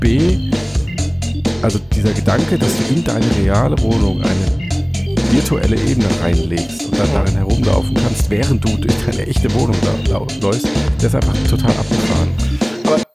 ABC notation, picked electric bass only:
X:1
M:4/4
L:1/8
Q:1/4=129
K:Gm
V:1 name="Picked electric bass" clef=bass
G,,,4 F,,,4 | G,,,4- G,,, z D,, A,,, | G,,,4 F,,,2 C,,2 | G,,,4- G,,, z D,, A,,, |
G,,,4 F,,,4 | G,,,4- G,,, z D,, A,,, | G,,,4 F,,, C,, z2 |]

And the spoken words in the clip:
B, also dieser Gedanke, dass du in deine reale Wohnung eine virtuelle Ebene reinlegst und dann Mhm. darin herumlaufen kannst, während du durch deine echte Wohnung läufst, der ist einfach total abgefahren. Aber